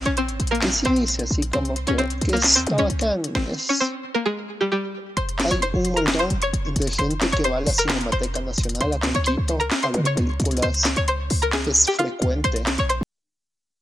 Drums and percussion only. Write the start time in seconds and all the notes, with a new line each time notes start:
0.05 closed hi-hat
0.17 closed hi-hat
0.28 closed hi-hat
0.40 closed hi-hat
0.47 closed hi-hat
0.55 closed hi-hat
0.62 snare, clap, closed hi-hat
0.73 closed hi-hat
0.85 closed hi-hat
0.96 closed hi-hat
1.08 closed hi-hat
1.19 closed hi-hat
1.42 closed hi-hat
1.53 closed hi-hat
1.65 closed hi-hat
1.76 closed hi-hat
1.87 closed hi-hat
1.99 closed hi-hat
2.10 closed hi-hat
2.21 closed hi-hat
2.29 closed hi-hat
2.37 closed hi-hat
2.44 snare, clap, closed hi-hat
2.55 closed hi-hat
2.67 closed hi-hat
2.78 closed hi-hat
2.90 closed hi-hat
3.01 closed hi-hat
3.24 closed hi-hat
3.35 kick, snare
5.17 closed hi-hat
5.29 closed hi-hat
5.39 snare, clap, closed hi-hat
5.51 closed hi-hat
5.62 closed hi-hat
5.85 closed hi-hat
5.97 closed hi-hat
6.07 snare, clap, closed hi-hat
6.19 closed hi-hat
6.30 closed hi-hat
6.42 closed hi-hat
6.54 closed hi-hat
6.76 closed hi-hat
6.82 closed hi-hat
6.87 closed hi-hat
6.93 closed hi-hat
6.99 closed hi-hat
7.11 closed hi-hat
7.21 snare, clap, closed hi-hat
7.33 closed hi-hat
7.44 closed hi-hat
7.66 open hi-hat
7.79 closed hi-hat
7.89 snare, clap, closed hi-hat
8.01 closed hi-hat
8.12 closed hi-hat
8.23 closed hi-hat
8.35 closed hi-hat
8.58 closed hi-hat
8.63 closed hi-hat
8.69 closed hi-hat
8.75 closed hi-hat
8.81 closed hi-hat
8.92 closed hi-hat
9.03 snare, clap, closed hi-hat
9.14 closed hi-hat
9.26 closed hi-hat
9.48 closed hi-hat
9.61 closed hi-hat
9.71 snare, clap, closed hi-hat
9.83 closed hi-hat
9.94 closed hi-hat
10.05 closed hi-hat
10.17 closed hi-hat
10.40 closed hi-hat
10.45 closed hi-hat
10.51 closed hi-hat
10.57 closed hi-hat
10.62 closed hi-hat
10.74 closed hi-hat
10.85 snare, clap, closed hi-hat
10.96 closed hi-hat
11.08 closed hi-hat
11.30 open hi-hat
11.42 closed hi-hat
11.53 snare, clap, closed hi-hat
11.64 closed hi-hat
11.76 closed hi-hat
11.87 closed hi-hat
11.99 closed hi-hat
12.22 closed hi-hat
12.44 closed hi-hat
12.56 closed hi-hat
12.66 snare, clap, closed hi-hat
12.78 closed hi-hat
12.90 closed hi-hat